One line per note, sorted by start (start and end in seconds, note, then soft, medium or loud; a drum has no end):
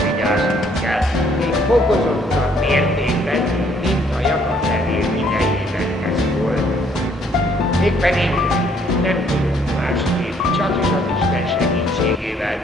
0.00 0.36 G2 loud
0.00 0.18 A3 medium
0.00 0.10 C4 medium
0.00 0.18 C4 medium
0.00 0.18 D4 medium
0.00 0.19 E4 medium
0.00 0.10 F#4 medium
0.00 0.19 F#4 medium
0.00 0.10 A4 medium
0.00 0.22 D5 loud
0.23 0.73 A3 medium
0.23 0.73 C4 medium
0.23 0.73 D4 medium
0.23 0.73 E4 medium
0.23 0.73 F#4 medium
0.23 0.61 C5 loud
0.23 snare soft
0.36 0.74 F#2 medium
0.36 0.59 D3 medium
0.36 0.60 A3 medium
0.36 0.60 C4 medium
0.36 0.60 F#4 medium
0.36 0.60 A4 medium
0.36 snare soft
0.50 high tom medium
0.63 high tom medium
0.74 1.00 E2 loud
0.74 0.87 D3 medium
0.74 0.87 A3 medium
0.74 0.87 C4 medium
0.74 0.87 F#4 medium
0.74 0.88 A4 medium
0.74 snare medium
0.74 hi-hat pedal medium
1.01 muted upright bass stroke soft
1.01 kick medium
1.01 crash medium
1.13 1.52 D2 medium
1.13 1.37 D3 medium
1.13 1.75 E3 medium
1.13 1.75 F#3 medium
1.13 1.37 A3 medium
1.13 1.76 C4 medium
1.13 1.37 C4 medium
1.13 1.37 F#4 medium
1.13 1.38 A4 medium
1.13 brush sweep medium
1.13 snare soft
1.40 1.53 B4 medium
1.40 snare soft
1.52 1.91 C2 loud
1.52 1.65 D3 medium
1.52 1.65 A3 medium
1.52 1.65 C4 medium
1.52 1.65 F#4 medium
1.52 1.65 A4 medium
1.52 1.78 D5 medium
1.52 kick soft
1.52 snare medium
1.52 hi-hat pedal medium
1.74 1.77 D#5 medium
1.78 2.29 E5 medium
1.90 2.29 A1 medium
1.90 2.14 D3 medium
1.90 2.14 E3 medium
1.90 2.14 F#3 soft
1.90 2.14 A3 medium
1.90 2.14 C4 medium
1.90 2.14 F#4 medium
1.90 2.15 A4 medium
1.90 brush sweep soft
1.90 kick soft
1.90 snare soft
2.30 2.68 F#1 medium
2.30 2.42 D3 medium
2.30 2.43 A3 medium
2.30 2.43 C4 medium
2.30 2.43 F#4 medium
2.30 2.43 A4 medium
2.30 2.56 F#5 medium
2.30 kick soft
2.30 snare medium
2.30 hi-hat pedal medium
2.56 2.68 D5 medium
2.56 snare soft
2.65 2.68 C#5 medium
2.69 3.07 G1 medium
2.69 2.92 D3 medium
2.69 2.92 F3 medium
2.69 2.92 B3 medium
2.69 2.92 D4 medium
2.69 2.92 G4 medium
2.69 3.07 D5 medium
2.69 brush sweep soft
2.69 kick soft
2.69 snare soft
3.07 3.46 A1 loud
3.07 3.20 D3 medium
3.07 3.20 F3 medium
3.07 3.20 B3 medium
3.07 3.20 D4 medium
3.07 3.20 G4 medium
3.07 kick soft
3.07 snare medium
3.07 hi-hat pedal medium
3.33 3.82 F3 medium
3.33 3.83 A3 soft
3.33 3.83 B3 medium
3.33 snare soft
3.46 3.84 B1 medium
3.46 3.69 D3 medium
3.46 3.69 F3 medium
3.46 3.69 B3 medium
3.46 3.69 D4 medium
3.46 3.70 G4 medium
3.46 brush sweep medium
3.46 kick soft
3.46 snare soft
3.84 4.23 C#2 medium
3.84 3.97 D3 medium
3.84 3.97 F3 medium
3.84 3.97 B3 medium
3.84 3.97 D4 medium
3.84 3.98 G4 medium
3.84 kick soft
3.84 snare medium
3.84 hi-hat pedal medium
4.12 snare soft
4.24 4.62 D2 medium
4.24 4.47 D3 medium
4.24 4.47 A3 medium
4.24 4.47 C4 medium
4.24 4.47 F#4 medium
4.24 4.47 A4 medium
4.24 4.50 F5 loud
4.24 brush sweep medium
4.24 kick soft
4.24 snare medium
4.51 4.62 A5 medium
4.62 5.01 E2 loud
4.62 4.75 D3 medium
4.62 4.75 A3 medium
4.62 4.75 C4 medium
4.62 4.75 F#4 medium
4.62 4.75 A4 medium
4.62 5.26 A5 medium
4.62 kick soft
4.62 snare medium
4.62 hi-hat pedal medium
4.87 5.37 E3 medium
4.87 5.37 F#3 medium
4.87 5.38 C4 medium
5.01 5.40 A2 medium
5.01 5.24 D3 medium
5.01 5.24 A3 medium
5.01 5.24 C4 medium
5.01 5.24 F#4 medium
5.01 5.25 A4 medium
5.01 brush sweep soft
5.01 kick soft
5.01 snare soft
5.23 5.25 B5 medium
5.27 5.40 C6 medium
5.39 5.78 G2 medium
5.39 5.52 D3 medium
5.39 5.52 A3 medium
5.39 5.52 C4 medium
5.39 5.52 F#4 medium
5.39 5.52 A4 medium
5.39 6.53 A5 medium
5.39 kick soft
5.39 snare medium
5.39 hi-hat pedal medium
5.66 snare soft
5.79 6.17 F#2 medium
5.79 6.02 D3 medium
5.79 6.02 A3 medium
5.79 6.02 C4 medium
5.79 6.02 F#4 medium
5.79 6.02 A4 medium
5.79 brush sweep medium
5.79 kick soft
5.79 snare soft
6.04 6.54 E3 medium
6.04 6.54 F#3 medium
6.04 6.55 C4 medium
6.17 6.56 D2 loud
6.17 6.30 D3 medium
6.17 6.30 A3 medium
6.17 6.30 C4 medium
6.17 6.30 F#4 medium
6.17 6.30 A4 medium
6.17 kick soft
6.17 snare medium
6.17 hi-hat pedal medium
6.55 6.94 C2 medium
6.55 6.79 D3 medium
6.55 6.79 E3 medium
6.55 6.79 F#3 soft
6.55 6.79 A3 medium
6.55 6.80 C4 medium
6.55 6.79 C4 medium
6.55 6.80 F#4 medium
6.55 6.80 A4 medium
6.55 brush sweep soft
6.55 kick soft
6.55 snare soft
6.95 7.33 A1 medium
6.95 7.07 D3 medium
6.95 7.07 A3 medium
6.95 7.08 C4 medium
6.95 7.08 F#4 medium
6.95 7.08 A4 medium
6.95 kick soft
6.95 snare medium
6.95 hi-hat pedal medium
7.21 snare soft
7.33 7.72 G1 medium
7.33 7.56 D3 medium
7.33 7.56 F3 medium
7.33 7.57 B3 medium
7.33 7.57 D4 medium
7.33 7.57 G4 medium
7.33 7.59 F5 loud
7.33 brush sweep soft
7.33 kick soft
7.33 snare medium
7.59 8.09 F3 medium
7.59 8.09 A3 soft
7.59 8.09 B3 medium
7.59 7.72 A5 medium
7.73 8.11 F1 loud
7.73 7.85 D3 medium
7.73 7.85 F3 medium
7.73 7.85 B3 medium
7.73 7.85 D4 medium
7.73 7.85 G4 medium
7.73 8.36 A5 medium
7.73 kick soft
7.73 snare medium
7.73 hi-hat pedal medium
7.99 snare soft
8.11 8.49 G1 medium
8.11 8.34 D3 medium
8.11 8.34 F3 medium
8.11 8.34 B3 medium
8.11 8.34 D4 medium
8.11 8.34 G4 medium
8.11 brush sweep soft
8.11 kick soft
8.11 snare soft
8.33 8.35 C#6 medium
8.38 8.50 D6 loud
8.50 8.88 A1 loud
8.50 8.62 D3 medium
8.50 8.62 F3 medium
8.50 8.62 B3 medium
8.50 8.63 D4 medium
8.50 8.63 G4 medium
8.50 9.63 G5 medium
8.50 kick soft
8.50 snare medium
8.50 hi-hat pedal medium
8.77 snare soft
8.88 9.27 B1 medium
8.88 9.11 D3 medium
8.88 9.18 F3 medium
8.88 9.11 F3 medium
8.88 9.18 A3 medium
8.88 9.11 B3 medium
8.88 9.19 B3 medium
8.88 9.12 D4 medium
8.88 9.12 G4 medium
8.88 brush sweep medium
8.88 kick soft
8.88 snare medium
9.28 9.66 C#2 loud
9.28 9.40 D3 medium
9.28 9.40 F3 medium
9.28 9.40 B3 medium
9.28 9.40 D4 medium
9.28 9.41 G4 medium
9.28 kick soft
9.28 snare medium
9.28 hi-hat pedal medium
9.54 snare soft
9.66 10.04 D2 medium
9.66 9.89 D3 medium
9.66 9.89 F3 medium
9.66 9.89 B3 medium
9.66 9.89 D4 medium
9.66 9.90 G4 medium
9.66 brush sweep soft
9.66 kick soft
9.66 snare soft
9.90 10.03 F3 medium
9.90 10.03 A3 soft
9.90 10.03 B3 medium
10.05 10.43 E2 loud
10.05 10.17 D3 medium
10.05 10.17 F3 medium
10.05 10.18 B3 medium
10.05 10.18 D4 medium
10.05 10.18 G4 medium
10.05 kick soft
10.05 snare medium
10.05 hi-hat pedal medium
10.32 snare soft
10.40 10.43 C#6 medium
10.44 10.82 D2 medium
10.44 10.66 D3 medium
10.44 10.67 F3 medium
10.44 10.67 B3 medium
10.44 10.67 D4 medium
10.44 10.67 G4 medium
10.44 10.82 D6 loud
10.44 brush sweep soft
10.44 kick soft
10.44 snare soft
10.69 11.59 A3 medium
10.69 11.59 B3 medium
10.69 11.94 F4 medium
10.82 11.20 G2 loud
10.82 10.94 D3 medium
10.82 10.94 F3 medium
10.82 10.95 B3 medium
10.82 10.95 D4 medium
10.82 10.95 G4 medium
10.82 11.08 B5 medium
10.82 kick soft
10.82 snare medium
10.82 hi-hat pedal medium
11.09 11.21 A5 medium
11.21 11.59 F2 medium
11.21 11.44 D3 medium
11.21 11.44 F3 medium
11.21 11.44 B3 medium
11.21 11.44 D4 medium
11.21 11.44 G4 medium
11.21 11.46 G5 loud
11.21 brush sweep soft
11.21 kick soft
11.21 snare soft
11.49 11.60 E5 medium
11.59 11.98 E2 medium
11.59 11.72 D3 medium
11.59 11.71 F3 medium
11.59 11.83 F3 soft
11.59 11.83 A3 soft
11.59 11.72 B3 medium
11.59 11.83 B3 medium
11.59 11.72 D4 medium
11.59 11.72 G4 medium
11.59 11.86 D5 medium
11.59 kick soft
11.59 snare medium
11.59 hi-hat pedal medium
11.86 11.98 B4 medium
11.86 snare medium
11.97 12.16 D2 medium
11.97 12.16 D3 medium
11.97 12.16 E3 medium
11.97 12.16 F#3 medium
11.97 12.16 A3 medium
11.97 12.16 C4 medium
11.97 12.16 F#4 medium
11.97 12.16 A4 loud
11.97 12.16 A4 medium
11.97 brush sweep medium
11.97 kick soft
11.97 snare soft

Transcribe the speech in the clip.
vigyáznunk kell, még fokozottabb mértékben, mint a Jakab levél idejében ez volt. Mégpedig nem tudunk másképp, csak is az Isten segítségével